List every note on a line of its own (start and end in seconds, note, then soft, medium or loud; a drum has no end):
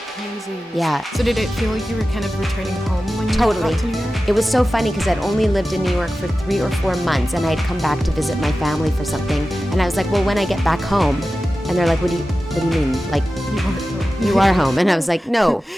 0.00 0.28 C2 medium
0.00 0.28 C3 medium
0.00 0.28 G3 medium
0.00 0.28 E4 medium
0.00 0.28 G4 medium
0.00 riser medium
0.08 0.14 B3 loud
0.08 0.17 D5 loud
0.08 kick medium
0.08 snare loud
0.08 open hi-hat medium
0.19 0.24 G4 loud
0.19 0.28 G4 medium
0.19 snare medium
0.19 closed hi-hat medium
0.29 0.35 B3 loud
0.40 0.46 G4 loud
0.51 0.56 B3 loud
0.62 0.67 G4 loud
0.72 0.78 B3 loud
0.83 0.89 G4 loud
0.83 clap medium
0.94 0.99 B3 loud
1.04 1.10 G4 loud
1.04 clap loud
1.15 2.85 G3 medium
1.15 2.85 B3 medium
1.15 2.85 D4 medium
1.15 1.24 D5 medium
1.15 kick loud
1.15 closed hi-hat loud
1.15 crash loud
1.15 impact medium
1.26 1.35 G4 medium
1.26 closed hi-hat medium
1.36 1.45 G1 medium
1.36 1.46 G4 medium
1.36 open hi-hat loud
1.47 1.56 G1 medium
1.47 1.56 G4 medium
1.47 closed hi-hat medium
1.58 1.67 B4 loud
1.58 kick loud
1.58 clap loud
1.58 closed hi-hat loud
1.69 1.77 G1 medium
1.69 1.78 G4 medium
1.69 closed hi-hat medium
1.79 1.89 G4 medium
1.79 open hi-hat loud
1.90 1.99 G1 medium
1.90 closed hi-hat medium
2.01 2.10 G4 medium
2.01 kick loud
2.01 closed hi-hat loud
2.12 2.21 G4 medium
2.12 closed hi-hat medium
2.22 2.31 G1 medium
2.22 2.31 D5 medium
2.22 open hi-hat loud
2.33 2.41 G1 medium
2.33 2.42 G4 medium
2.33 closed hi-hat medium
2.44 kick loud
2.44 clap loud
2.44 closed hi-hat medium
2.54 2.64 D5 medium
2.54 closed hi-hat medium
2.65 2.74 G2 medium
2.65 2.74 G4 medium
2.65 open hi-hat loud
2.76 2.84 G2 medium
2.76 2.85 G4 medium
2.76 closed hi-hat medium
2.86 4.56 G3 medium
2.86 6.26 A3 medium
2.86 4.56 C4 medium
2.86 2.96 E5 loud
2.86 kick loud
2.86 closed hi-hat medium
2.97 3.06 A4 medium
2.97 closed hi-hat medium
3.08 3.16 A1 loud
3.08 3.17 A4 medium
3.08 open hi-hat loud
3.19 3.27 A1 medium
3.19 3.28 A4 medium
3.19 closed hi-hat medium
3.29 3.39 D5 medium
3.29 kick loud
3.29 clap loud
3.29 closed hi-hat medium
3.40 3.49 A1 medium
3.40 3.49 A4 medium
3.40 closed hi-hat medium
3.51 3.60 A4 medium
3.51 open hi-hat loud
3.61 3.70 A1 medium
3.61 closed hi-hat medium
3.72 3.81 A4 medium
3.72 kick loud
3.72 clap medium
3.72 closed hi-hat loud
3.83 3.92 A4 medium
3.83 closed hi-hat medium
3.93 4.02 A1 loud
3.93 4.03 E5 loud
3.93 open hi-hat loud
4.04 4.13 A1 medium
4.04 4.13 A4 medium
4.04 closed hi-hat medium
4.15 4.24 A4 medium
4.15 kick loud
4.15 clap loud
4.15 closed hi-hat medium
4.26 4.35 E5 medium
4.26 closed hi-hat medium
4.36 4.45 A2 medium
4.36 4.46 A4 medium
4.36 open hi-hat loud
4.47 4.56 A2 medium
4.47 4.56 A4 medium
4.47 closed hi-hat medium
4.58 6.28 F3 medium
4.58 6.28 D4 medium
4.58 4.67 D5 loud
4.58 kick loud
4.58 closed hi-hat medium
4.69 4.78 D4 medium
4.69 closed hi-hat medium
4.79 4.88 D2 loud
4.79 4.89 D4 medium
4.79 open hi-hat loud
4.90 4.99 D2 medium
4.90 4.99 D4 medium
4.90 closed hi-hat medium
5.01 5.10 C5 medium
5.01 kick loud
5.01 clap loud
5.01 closed hi-hat medium
5.12 5.20 D2 medium
5.12 5.21 D4 medium
5.12 closed hi-hat medium
5.22 5.32 D4 medium
5.22 open hi-hat loud
5.33 5.41 D2 medium
5.33 closed hi-hat soft
5.44 5.53 D4 medium
5.44 kick loud
5.44 closed hi-hat medium
5.54 5.64 D4 medium
5.54 closed hi-hat soft
5.65 5.74 D2 medium
5.65 5.74 D5 loud
5.65 open hi-hat loud
5.76 5.84 D2 medium
5.76 5.85 D4 medium
5.76 closed hi-hat soft
5.87 5.96 D4 medium
5.87 kick loud
5.87 clap loud
5.87 closed hi-hat medium
5.97 6.06 D5 medium
5.97 closed hi-hat medium
6.08 6.16 D1 loud
6.08 6.17 D4 medium
6.08 open hi-hat loud
6.19 6.27 D1 medium
6.19 6.28 D4 medium
6.19 closed hi-hat medium
6.29 7.99 E3 medium
6.29 11.40 G3 medium
6.29 7.99 C4 loud
6.29 6.38 E5 loud
6.29 kick loud
6.29 closed hi-hat medium
6.40 6.49 G4 medium
6.40 closed hi-hat soft
6.51 6.59 C2 medium
6.51 6.60 G4 medium
6.51 open hi-hat loud
6.61 6.70 C2 medium
6.61 6.71 G4 medium
6.61 closed hi-hat medium
6.72 6.81 D5 loud
6.72 kick loud
6.72 clap loud
6.72 closed hi-hat medium
6.83 6.91 C2 medium
6.83 6.92 G4 medium
6.83 open hi-hat medium
6.94 7.03 G4 medium
6.94 open hi-hat loud
7.04 7.13 C2 medium
7.04 closed hi-hat medium
7.15 7.24 G4 medium
7.15 kick loud
7.15 clap medium
7.15 closed hi-hat medium
7.26 7.35 G4 medium
7.26 closed hi-hat soft
7.36 7.45 G1 loud
7.36 7.46 E5 loud
7.36 open hi-hat loud
7.47 7.56 G1 medium
7.47 7.56 G4 medium
7.47 closed hi-hat soft
7.58 7.67 G4 medium
7.58 kick loud
7.58 clap loud
7.58 closed hi-hat medium
7.69 7.78 G5 medium
7.69 closed hi-hat soft
7.79 7.88 C2 medium
7.79 7.89 G4 medium
7.79 open hi-hat loud
7.90 7.99 C2 medium
7.90 7.99 G4 medium
7.90 closed hi-hat medium
8.01 9.71 D3 medium
8.01 8.07 B3 loud
8.01 9.71 B3 medium
8.01 8.10 D5 loud
8.01 kick loud
8.01 closed hi-hat medium
8.01 ride medium
8.12 8.17 G4 loud
8.12 8.21 G4 medium
8.12 closed hi-hat medium
8.22 8.31 G1 loud
8.22 8.31 G4 medium
8.22 8.31 B4 medium
8.22 open hi-hat loud
8.33 8.42 G1 medium
8.33 8.39 B3 loud
8.33 8.42 G4 medium
8.33 closed hi-hat medium
8.44 8.52 B3 medium
8.44 8.53 B4 medium
8.44 kick loud
8.44 clap loud
8.44 closed hi-hat medium
8.44 ride medium
8.54 8.63 G1 medium
8.54 8.64 G4 medium
8.54 8.60 G4 medium
8.54 closed hi-hat soft
8.65 8.74 D4 loud
8.65 8.74 G4 medium
8.65 open hi-hat loud
8.76 8.84 G1 medium
8.76 8.84 B4 medium
8.76 closed hi-hat medium
8.86 8.92 B3 medium
8.86 8.96 G4 medium
8.86 kick loud
8.86 closed hi-hat loud
8.86 ride medium
8.97 9.06 G4 medium
8.97 9.03 G4 loud
8.97 closed hi-hat soft
9.08 9.16 G1 loud
9.08 9.16 B4 medium
9.08 9.17 D5 loud
9.08 open hi-hat loud
9.19 9.27 G1 medium
9.19 9.24 B3 loud
9.19 9.28 G4 medium
9.19 closed hi-hat soft
9.29 9.38 G4 medium
9.29 9.35 G4 medium
9.29 kick loud
9.29 clap loud
9.29 closed hi-hat medium
9.29 ride medium
9.40 9.46 G4 medium
9.40 9.49 D5 medium
9.40 closed hi-hat medium
9.51 9.59 G2 medium
9.51 9.59 D4 loud
9.51 9.60 G4 medium
9.51 open hi-hat loud
9.62 9.70 G2 medium
9.62 9.67 B3 medium
9.62 9.71 G4 medium
9.62 closed hi-hat soft
9.72 11.42 C3 medium
9.72 13.12 A3 medium
9.72 9.78 C4 medium
9.72 9.81 E5 medium
9.72 kick loud
9.72 closed hi-hat medium
9.72 ride medium
9.83 9.86 E4 medium
9.83 9.92 A4 medium
9.83 closed hi-hat medium
9.94 10.02 A1 loud
9.94 10.03 A4 medium
9.94 10.02 A4 medium
9.94 open hi-hat loud
10.04 10.13 A1 medium
10.04 10.10 C4 loud
10.04 10.13 A4 medium
10.04 closed hi-hat medium
10.15 10.19 G4 medium
10.15 10.24 D5 loud
10.15 kick loud
10.15 clap loud
10.15 closed hi-hat medium
10.15 ride medium
10.26 10.34 A1 medium
10.26 10.34 C4 loud
10.26 10.35 A4 medium
10.26 closed hi-hat medium
10.36 10.45 E4 loud
10.36 10.46 A4 medium
10.36 open hi-hat loud
10.47 10.56 A1 medium
10.47 10.53 C4 medium
10.47 closed hi-hat medium
10.58 10.64 C4 medium
10.58 10.67 A4 medium
10.58 kick loud
10.58 clap medium
10.58 closed hi-hat loud
10.58 ride medium
10.69 10.72 E4 medium
10.69 10.78 A4 medium
10.69 closed hi-hat medium
10.79 10.88 A1 loud
10.79 10.85 A4 medium
10.79 10.89 E5 loud
10.79 open hi-hat loud
10.90 10.99 A1 medium
10.90 10.99 E4 medium
10.90 10.99 A4 medium
10.90 closed hi-hat medium
11.01 11.09 A4 medium
11.01 11.10 A4 medium
11.01 kick loud
11.01 clap loud
11.01 closed hi-hat medium
11.01 ride medium
11.11 11.20 C4 loud
11.11 11.21 E5 medium
11.11 closed hi-hat medium
11.22 11.31 A2 medium
11.22 11.31 A4 medium
11.22 11.28 C5 loud
11.22 open hi-hat loud
11.33 11.41 A2 medium
11.33 11.41 C4 medium
11.33 11.42 A4 medium
11.33 closed hi-hat medium
11.44 13.13 D3 medium
11.44 13.13 F3 medium
11.44 11.49 D4 loud
11.44 11.53 F5 loud
11.44 kick loud
11.44 closed hi-hat medium
11.44 ride medium
11.54 11.60 A4 loud
11.54 11.64 A4 medium
11.54 closed hi-hat medium
11.65 11.74 D2 loud
11.65 11.74 A4 medium
11.65 11.74 D5 medium
11.65 open hi-hat loud
11.76 11.84 D2 medium
11.76 11.82 D4 loud
11.76 11.85 A4 medium
11.76 closed hi-hat medium
11.87 11.95 D4 medium
11.87 11.96 E5 medium
11.87 kick loud
11.87 clap loud
11.87 closed hi-hat loud
11.87 ride medium
11.97 12.06 D2 medium
11.97 12.03 A4 medium
11.97 12.06 A4 medium
11.97 closed hi-hat medium
12.08 12.16 F4 loud
12.08 12.17 A4 medium
12.08 open hi-hat loud
12.19 12.27 D2 medium
12.19 12.27 D5 medium
12.19 closed hi-hat medium
12.29 12.35 D4 medium
12.29 12.39 A4 medium
12.29 kick loud
12.29 closed hi-hat loud
12.29 ride medium
12.40 12.46 A4 loud
12.40 12.49 A4 medium
12.40 closed hi-hat medium
12.51 12.59 D2 medium
12.51 12.59 D5 medium
12.51 12.60 F5 loud
12.51 open hi-hat loud
12.61 12.70 D2 medium
12.61 12.67 D4 loud
12.61 12.71 A4 medium
12.61 closed hi-hat medium
12.72 12.81 A4 medium
12.72 12.78 A4 medium
12.72 kick loud
12.72 clap loud
12.72 closed hi-hat loud
12.72 ride medium
12.83 12.89 A4 medium
12.83 12.92 F5 medium
12.83 closed hi-hat medium
12.94 13.02 D1 medium
12.94 13.02 F4 loud
12.94 13.03 A4 medium
12.94 open hi-hat loud
13.04 13.13 D1 medium
13.04 13.10 D4 medium
13.04 13.13 A4 medium
13.04 closed hi-hat medium
13.15 14.78 C3 medium
13.15 14.78 E3 medium
13.15 14.78 G3 loud
13.15 13.21 C4 medium
13.15 13.24 G5 loud
13.15 kick loud
13.15 closed hi-hat loud
13.15 ride medium
13.26 13.29 E4 medium
13.26 13.35 C5 medium
13.26 closed hi-hat medium
13.36 13.45 C2 loud
13.36 13.46 C5 medium
13.36 13.45 C5 medium
13.36 open hi-hat loud
13.47 13.56 C2 medium
13.47 13.53 C4 loud
13.47 13.56 C5 medium
13.47 closed hi-hat medium
13.58 13.61 G4 medium
13.58 13.67 E5 medium
13.58 kick loud
13.58 clap loud
13.58 closed hi-hat loud
13.58 ride medium
13.68 13.77 C2 medium
13.68 13.77 C4 loud
13.68 13.78 C5 medium
13.68 open hi-hat medium
13.79 13.88 E4 loud
13.79 13.88 C5 medium
13.79 open hi-hat loud
13.90 13.99 C2 medium
13.90 13.96 C4 medium
13.90 closed hi-hat medium
14.01 14.06 C4 medium
14.01 14.10 C5 medium
14.01 kick loud
14.01 clap medium
14.01 closed hi-hat loud
14.01 ride medium
14.11 14.15 E4 medium
14.11 14.21 C5 medium
14.11 closed hi-hat medium
14.22 14.31 G1 loud
14.22 14.31 C5 loud
14.22 14.28 C5 medium
14.22 open hi-hat loud
14.33 14.41 G1 medium
14.33 14.39 C5 loud
14.33 14.42 C5 medium
14.33 closed hi-hat medium
14.44 14.47 E4 loud
14.44 14.53 C5 medium
14.44 kick loud
14.44 clap loud
14.44 closed hi-hat medium
14.44 ride medium
14.54 14.63 E4 medium
14.54 14.63 C5 medium
14.54 closed hi-hat medium
14.65 14.74 C2 medium
14.65 14.71 C5 medium
14.65 14.74 C5 medium
14.65 open hi-hat loud